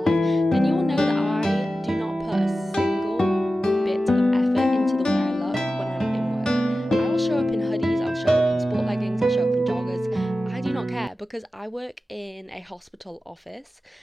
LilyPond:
<<
  \new Staff \with { instrumentName = "Nylon-string guitar" } { \time 12/8 \key e \minor \tempo 4. = 44 e'8 c'8 d'8 e'4. g'8 fis'8 g'8 b8 c'8 d'8 | e'8 c'8 d'8 e'4. fis'2. | }
  \new Staff \with { instrumentName = "Nylon-string guitar" } { \time 12/8 \key e \minor << { a'4 g'8 g'4 fis'8 e'2. | e''4. c''4 e''16 c''16 dis''4 b'8 a'4 fis'8 | } \\ { e8 g8 a8 g8 e'8 g4 g8 a8 g8 e'8 g8 | c8 a8 b8 a8 c'8 e'8 b,8 a8 b8 a8 fis8 b8 | } >> }
>>